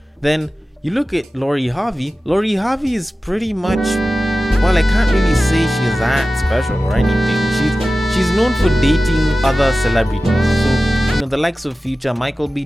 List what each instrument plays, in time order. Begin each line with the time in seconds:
0.40 closed hi-hat
1.23 closed hi-hat
2.06 closed hi-hat
2.87 closed hi-hat
3.64 grand piano G3 A3, string section F#5
3.68 upright bass G1, grand piano B3, string section A4 A5 B5, brush sweep
3.72 grand piano D4 F#5
3.78 muted trumpet G4
4.50 upright bass F#1, snare, hi-hat pedal
4.56 muted trumpet B4
5.06 grand piano B3 D4 E4 A4, snare
5.13 muted trumpet A4
5.33 upright bass B1, brush sweep, snare
5.41 muted trumpet G4
5.95 muted trumpet F#4
6.16 snare, hi-hat pedal
6.42 upright bass D2
6.69 upright bass C2
6.95 upright bass B1, grand piano G3 A3 B3 D#4, string section D#5 A5, brush sweep
7.00 muted trumpet G4, grand piano F#5
7.80 snare, hi-hat pedal
7.84 muted trumpet A4
8.59 upright bass F#1, grand piano B3 D#4 F#4, brush sweep, snare
8.65 muted trumpet B4
9.43 muted trumpet F#4, snare, hi-hat pedal
10.23 upright bass E1, grand piano G3 A3 B3 D4 F#5, string section F#5 D6, brush sweep, snare
10.29 muted trumpet G4
11.07 muted trumpet B4, snare, hi-hat pedal